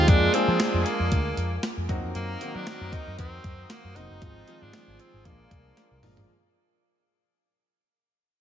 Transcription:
0.00 0.08 G#3 medium
0.00 0.10 C4 medium
0.00 0.10 D#4 medium
0.00 0.09 F4 medium
0.00 1.85 F4 medium
0.00 0.10 G4 medium
0.08 0.28 F2 loud
0.08 1.60 F3 medium
0.08 0.25 G#3 medium
0.08 1.60 G#3 medium
0.08 0.25 A#3 medium
0.08 1.60 D4 medium
0.08 0.25 D4 medium
0.08 0.35 D4 loud
0.08 0.26 F4 medium
0.08 1.60 G#4 loud
0.08 0.26 G#4 medium
0.08 1.87 A#4 medium
0.08 1.87 G#5 medium
0.08 1.87 D6 medium
0.08 kick loud
0.08 closed hi-hat medium
0.33 1.00 G#3 medium
0.33 1.00 A#3 medium
0.33 0.88 C4 loud
0.33 1.00 D4 medium
0.33 1.00 F4 medium
0.33 1.00 G#4 medium
0.33 closed hi-hat medium
0.48 0.57 F3 loud
0.60 snare loud
0.60 closed hi-hat loud
0.60 tambourine medium
0.74 0.83 F2 medium
0.86 1.64 A#3 medium
0.86 closed hi-hat medium
1.00 1.09 F2 medium
1.12 1.31 D2 loud
1.12 kick medium
1.12 closed hi-hat loud
1.37 1.57 F2 loud
1.37 closed hi-hat medium
1.63 snare loud
1.63 closed hi-hat loud
1.63 tambourine medium
1.77 1.86 F2 medium
1.89 2.00 F#2 loud
1.89 3.92 D#3 loud
1.89 2.31 F#3 loud
1.89 3.92 F#3 loud
1.89 2.31 A#3 medium
1.89 3.92 A#3 loud
1.89 2.32 C4 medium
1.89 2.32 D#4 medium
1.89 4.20 F#4 medium
1.89 2.32 F#4 loud
1.89 3.92 A#4 loud
1.89 5.22 C5 medium
1.89 4.19 A#5 medium
1.89 5.22 D#6 loud
1.89 kick loud
1.89 closed hi-hat medium
2.04 2.12 F2 medium
2.15 2.34 F#2 loud
2.15 2.57 A#3 loud
2.15 closed hi-hat loud
2.41 3.07 D#3 medium
2.41 3.07 F#3 medium
2.41 3.07 A#3 medium
2.41 3.07 C4 medium
2.41 3.07 F#4 medium
2.41 closed hi-hat medium
2.55 2.64 F#3 loud
2.55 2.95 D4 loud
2.67 snare loud
2.67 closed hi-hat loud
2.67 tambourine medium
2.81 2.90 F#2 medium
2.92 3.19 D#4 loud
2.92 kick loud
2.92 closed hi-hat medium
3.07 3.16 F#2 medium
3.19 3.38 F2 loud
3.19 3.72 C4 loud
3.19 kick medium
3.19 closed hi-hat loud
3.44 3.64 F#2 loud
3.44 kick loud
3.44 closed hi-hat medium
3.70 3.98 A#3 medium
3.70 snare loud
3.70 closed hi-hat loud
3.70 tambourine medium
3.84 3.93 F#2 medium
3.95 4.07 F1 loud
3.95 4.13 F#3 medium
3.95 4.13 A#3 medium
3.95 4.13 C4 medium
3.95 4.13 D#4 medium
3.95 4.64 D#4 loud
3.95 4.13 F#4 medium
3.95 closed hi-hat medium
4.10 4.19 F#1 loud
4.22 4.41 G#1 loud
4.22 4.39 F3 medium
4.22 4.98 G#3 medium
4.22 4.39 G#3 medium
4.22 4.98 C4 medium
4.22 4.39 C4 medium
4.22 4.39 D#4 medium
4.22 4.98 F4 medium
4.22 6.27 F4 medium
4.22 4.40 F4 medium
4.22 4.98 C5 medium
4.22 6.27 G#5 medium
4.22 kick loud
4.22 closed hi-hat medium
4.48 5.14 D#3 medium
4.48 5.14 F3 medium
4.48 5.14 G#3 medium
4.48 5.14 C4 medium
4.48 5.14 F4 medium
4.48 closed hi-hat medium
4.62 4.71 G#2 loud
4.62 5.01 D4 loud
4.73 snare loud
4.73 closed hi-hat loud
4.73 tambourine medium
4.88 4.96 G#1 medium
5.00 5.27 C4 loud
5.00 closed hi-hat medium
5.14 5.22 G#1 loud
5.25 5.45 A#1 loud
5.25 5.88 F3 medium
5.25 5.88 G#3 medium
5.25 6.01 A#3 medium
5.25 5.89 A#3 medium
5.25 6.03 A#3 medium
5.25 6.01 D4 medium
5.25 5.89 D4 medium
5.25 5.89 F4 medium
5.25 6.01 G#4 medium
5.25 6.28 A#4 medium
5.25 6.01 D5 medium
5.25 6.28 D6 medium
5.25 kick medium
5.25 closed hi-hat medium
5.51 5.71 C2 medium
5.51 kick loud
5.51 closed hi-hat medium
5.77 snare medium
5.77 closed hi-hat medium
5.91 6.00 C2 medium
6.03 6.14 G1 loud
6.03 6.20 F3 medium
6.03 6.20 G#3 medium
6.03 6.20 A#3 medium
6.03 6.20 D4 medium
6.03 6.20 F4 loud
6.03 mid tom loud
6.03 open hi-hat medium
6.17 6.26 G#1 medium
6.17 floor tom loud

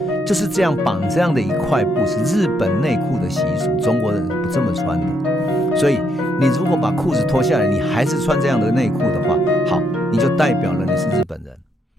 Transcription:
0.00 0.12 C#3 medium
0.00 0.12 D#3 medium
0.00 0.32 F3 medium
0.00 1.25 F#3 medium
0.00 0.12 B3 medium
0.00 0.17 F#4 medium
0.00 0.16 F5 medium
0.08 0.32 D#4 medium
0.08 3.57 F4 medium
0.08 0.40 D#5 medium
0.33 2.19 F3 medium
0.33 0.63 D#4 medium
0.55 1.02 A#3 medium
0.55 0.87 F4 medium
0.55 0.86 A#4 medium
0.78 2.66 C#3 medium
0.78 1.10 C#5 medium
1.02 2.42 A#3 medium
1.02 1.34 D#4 medium
1.02 1.33 F5 medium
1.26 3.13 F#3 medium
1.26 1.57 C#4 medium
1.49 3.36 D#3 medium
1.49 1.80 A#4 medium
1.49 1.80 D#5 medium
1.72 2.04 F#4 medium
1.72 2.04 F5 medium
1.96 2.18 D#4 medium
1.96 2.27 D#5 medium
2.20 3.86 F3 medium
2.20 2.51 D#4 medium
2.43 2.90 A#3 medium
2.43 2.74 F4 medium
2.43 2.74 A#4 medium
2.66 3.86 C#3 medium
2.66 2.97 C#5 medium
2.88 3.87 A#3 medium
2.88 3.21 D#4 medium
2.88 3.20 F5 medium
3.14 5.01 F#3 medium
3.14 3.45 C#4 medium
3.36 3.86 D#3 medium
3.36 3.68 A#4 medium
3.36 3.68 D#5 medium
3.60 3.91 F#4 medium
3.60 3.91 F5 medium
3.83 4.06 D#4 medium
3.83 7.32 D#4 medium
3.83 4.15 D#5 medium
4.07 5.95 F3 medium
4.07 4.38 D#4 medium
4.30 4.76 B3 medium
4.30 4.62 F4 medium
4.30 4.61 B4 medium
4.54 5.48 C#3 medium
4.54 4.85 C#4 medium
4.54 4.85 C#5 medium
4.78 6.18 B3 medium
4.78 5.09 D#4 medium
4.78 5.09 F5 medium
5.02 6.87 F#3 medium
5.02 5.32 C#4 medium
5.24 7.11 D#3 medium
5.24 5.56 B4 medium
5.24 5.55 D#5 medium
5.48 6.41 C#3 medium
5.48 5.79 F#4 medium
5.48 5.79 F5 medium
5.71 5.94 D#4 medium
5.71 6.02 D#5 medium
5.96 7.82 F3 medium
5.96 6.26 D#4 medium
6.19 6.64 B3 medium
6.19 6.49 F4 medium
6.19 6.49 B4 medium
6.41 7.34 C#3 medium
6.41 6.73 C#4 medium
6.41 6.73 C#5 medium
6.66 7.61 B3 medium
6.66 6.96 D#4 medium
6.66 6.96 F5 medium
6.89 8.75 F#3 medium
6.89 7.20 C#4 medium
7.11 7.61 D#3 medium
7.11 7.43 B4 medium
7.11 7.43 D#5 medium
7.35 7.61 C#3 medium
7.35 7.66 F#4 medium
7.35 7.66 F5 medium
7.59 7.82 D#4 medium
7.59 11.07 F4 medium
7.59 7.90 D#5 medium
7.83 9.69 F3 medium
7.83 8.13 D#4 medium
8.06 8.52 A#3 medium
8.06 8.37 F4 medium
8.06 8.37 A#4 medium
8.30 9.22 C#3 medium
8.30 8.60 C#4 medium
8.30 8.60 C#5 loud
8.53 9.92 A#3 medium
8.53 8.84 D#4 medium
8.53 8.84 F5 medium
8.77 10.63 F#3 medium
8.77 9.07 C#4 medium
9.00 10.86 D#3 medium
9.00 9.31 A#4 medium
9.00 9.31 D#5 medium
9.23 10.16 C#3 medium
9.23 9.54 F#4 loud
9.23 9.54 F5 medium
9.47 9.69 D#4 medium
9.47 9.77 D#5 medium
9.70 11.23 F3 medium
9.70 10.01 D#4 medium
9.94 10.39 A#3 medium
9.94 10.25 F4 medium
9.94 10.25 A#4 medium
10.17 11.10 C#3 loud
10.17 10.48 C#4 medium
10.17 10.48 C#5 medium
10.40 11.23 A#3 medium
10.40 10.71 D#4 medium
10.40 10.72 F5 medium
10.64 11.23 F#3 medium
10.64 10.95 C#4 medium
10.87 11.23 D#3 medium
10.87 11.18 A#4 medium
10.87 11.18 D#5 medium
11.11 11.23 C#3 medium
11.11 11.23 F#4 medium
11.11 11.23 F5 medium

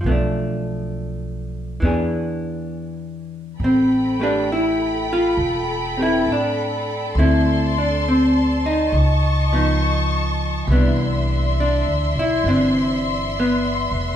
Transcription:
0.01 1.77 B1 medium
0.01 1.80 F3 soft
0.06 1.82 A3 medium
0.06 0.11 B3 medium
0.12 1.83 D4 medium
1.80 3.56 E2 medium
1.80 3.59 E3 medium
1.80 3.60 B3 medium
1.84 3.61 D4 medium
1.84 3.61 G#4 medium
3.60 5.34 A1 medium
3.60 8.88 A4 medium
3.60 7.12 G5 medium
3.60 7.12 B5 medium
3.64 4.16 C4 medium
4.20 7.16 A3 soft
4.20 4.23 C4 soft
4.20 4.52 D4 medium
4.20 5.98 G4 soft
4.20 6.00 B4 soft
4.52 5.05 E4 medium
5.13 5.95 F4 loud
5.37 6.22 E1 medium
5.97 7.16 C4 soft
5.97 6.02 G4 soft
5.97 7.18 B4 soft
6.02 6.30 E4 medium
6.26 7.11 A2 medium
6.32 7.14 D4 medium
7.15 8.88 D2 medium
7.15 8.94 A3 soft
7.15 8.07 C4 medium
7.15 8.91 D5 medium
7.15 10.65 A5 medium
7.15 8.91 C6 medium
7.19 7.77 E4 medium
7.78 8.07 D4 medium
8.08 8.66 C4 medium
8.66 9.53 D#4 medium
8.92 10.64 C#2 medium
8.92 10.67 D#5 medium
8.92 10.67 C#6 medium
9.52 10.69 F3 soft
9.52 10.70 B3 soft
9.52 10.70 D#4 soft
10.67 11.81 C2 medium
10.67 12.44 E3 soft
10.67 14.16 D5 medium
10.67 14.16 E5 medium
10.67 14.16 C6 medium
10.72 11.54 B3 medium
10.72 11.59 D4 soft
11.60 12.12 D4 medium
11.86 12.13 D2 medium
12.15 12.43 B1 medium
12.15 12.47 E4 medium
12.44 13.87 G1 medium
12.44 14.16 E3 soft
12.44 14.16 D4 soft
12.48 13.38 C4 medium
13.40 14.16 B3 medium
13.91 14.16 F1 medium

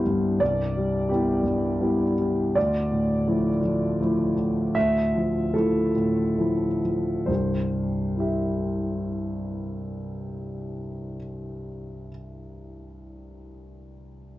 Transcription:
0.00 0.37 C2 soft
0.00 0.06 G2 soft
0.00 0.42 G3 soft
0.00 0.43 B3 soft
0.00 0.43 E4 soft
0.00 0.41 C5 medium
0.06 0.62 G2 soft
0.40 2.52 C2 soft
0.40 1.09 D5 medium
0.76 1.08 G3 soft
1.09 1.41 G3 soft
1.09 1.41 B3 soft
1.09 1.42 E4 soft
1.09 2.55 G4 soft
1.43 2.01 G2 soft
1.80 2.14 G3 soft
1.80 2.14 B3 soft
1.80 2.14 E4 soft
2.19 2.56 G3 soft
2.55 4.71 D2 soft
2.55 4.75 D5 medium
2.92 3.48 A2 soft
3.28 3.59 F3 soft
3.28 3.59 A3 soft
3.28 3.60 E4 soft
3.64 3.99 F3 soft
4.01 4.34 F3 soft
4.01 4.34 A3 soft
4.01 4.34 E4 soft
4.36 4.98 A2 soft
4.75 7.25 D2 soft
4.75 5.54 E5 medium
5.16 5.53 F3 soft
5.54 5.92 F3 soft
5.54 5.92 A3 soft
5.54 5.92 E4 soft
5.54 7.28 A4 medium
5.95 6.65 A2 soft
6.38 6.80 F3 soft
6.38 6.79 A3 soft
6.38 6.80 E4 soft
6.83 7.28 F3 soft
7.26 11.17 C2 soft
7.26 11.17 G2 soft
7.26 11.16 C5 soft
8.16 12.06 E4 soft
8.16 12.08 G4 soft
8.16 12.10 E5 soft

